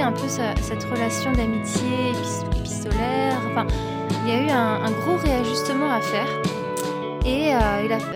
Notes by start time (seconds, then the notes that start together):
Already playing: A2 C#3 E3 A3 C#4 E4 A4 B4
0.00 A3 C#4
0.17 C#4, closed hi-hat
0.21 C#5
0.36 A3 C#4 E4 A4
0.55 G#2 B2 G#3 B3 E4 G#4, kick, closed hi-hat
0.61 C#5
0.76 B3
0.95 G#3 B3 E4 G#4, closed hi-hat
1.14 E3 B3 E4 G#4
1.34 B3, kick, snare, closed hi-hat
1.53 G#3 B3 E4 G#4
1.73 G#2 G#3 B3 E4 G#4, snare, closed hi-hat
1.77 B4
1.93 B3
2.12 G#3 B3 E4 G#4, snare, closed hi-hat
2.31 E3 B3 G#4
2.52 B3, kick, closed hi-hat
2.70 G#3 B3 E4 G#4
2.91 A2 C#3 E3 G3 A3 C#4 E4 A4, kick, closed hi-hat
2.95 A4
3.11 C#4
3.29 G3 A3 C#4 E4 A4, closed hi-hat
3.33 C#5
3.49 E3 G3 A3 C#4 A4
3.65 B4
3.69 C#4, kick, snare, closed hi-hat
3.73 A4
3.88 G3 A3 C#4 A4
4.07 A2 E3 G3 A3 C#4 A4, snare, closed hi-hat
4.12 A4
4.28 C#4
4.47 G3 A3 C#4 E4 A4, closed hi-hat
4.51 B4
4.67 E3 G3 A3 C#4 A4
4.87 C#4 C#5, closed hi-hat
5.05 G3 A3 C#4 A4
5.26 D3 F#3 A3 F#4 A4 C#5, kick, closed hi-hat
5.46 D4
5.64 F#3 A3 F#4 A4, closed hi-hat
5.84 A3 F#4 A4
6.04 D4, snare, closed hi-hat
6.23 A3 F#4 A4
6.43 D3 F#3 A3 F#4 A4, snare, closed hi-hat
6.47 B4
6.64 D4
6.81 F#3 A3 F#4 A4, snare, closed hi-hat
7.01 A3 F#4 A4
7.21 D4, kick, closed hi-hat
7.40 A3 F#4 A4
7.60 C#3 E3 G#3 C#4 E4 G#4 C#5, kick, closed hi-hat
7.79 C#4
7.99 E3 C#4 E4 G#4, closed hi-hat
8.04 E5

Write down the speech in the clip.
un peu cette relation d'amitié épistolaire. Enfin, il y a eu un, gros réajustement à faire. Et euh,